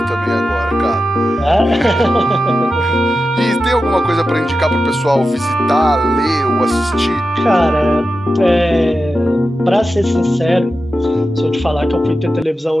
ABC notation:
X:1
M:4/4
L:1/16
Q:1/4=135
K:Gm
V:1 name="Cor anglais"
F2 F4 G8 z2 | B2 G6 B8 | A2 G4 F2 B6 z2 | D4 A4 G4 F2 D2- |
D12- D2 z2 | z16 | z16 |]
V:2 name="Tine electric piano"
z2 [B,DFGB]2 z2 [B,DFGB]2 z2 [B,DFGB]2 d2 [B,DFGcg]2 | z2 [B,CFBc]2 z2 [B,CFBe]2 z2 [B,CFBc]2 z2 [B,CFBc]2 | z2 [CDFAc]2 z2 [CDFAc]2 z2 [B,CFBc]2 z2 [B,CFBe]2 | z2 [B,DFG] [B,DFG]2 z [B,DFG]2 z2 [B,DFG] [B,DFB]2 z [B,DFG]2 |
z2 [B,DFG] [B,DFG]2 z [B,DFG]2 z2 [B,DFG] [B,DFG]2 z [B,DFG]2 | z2 [B,CFB] [B,CFB]2 z [B,CFB]2 z2 [B,CFB] [B,CFB]2 z [B,CFB]2 | z2 [CDFA] [CDFA]2 z [CDFA]2 z2 [CDFA] [CDFA]2 z [CDFA]2 |]
V:3 name="Tine electric piano" clef=bass
G,,4 D,,4 G,,4 D,,4 | F,,4 C,4 F,,4 C,4 | D,,4 A,,4 F,,4 C,4 | G,,4 D,,4 G,,4 D,,4 |
G,,4 D,,4 G,,4 D,,4 | F,,4 C,4 F,,4 C,4 | D,,4 A,,4 D,,4 A,,4 |]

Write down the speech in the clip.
também agora, cara. E tem alguma coisa para indicar para o pessoal visitar, ler ou assistir? Cara, é... para ser sincero, se eu te falar que eu fui ter televisão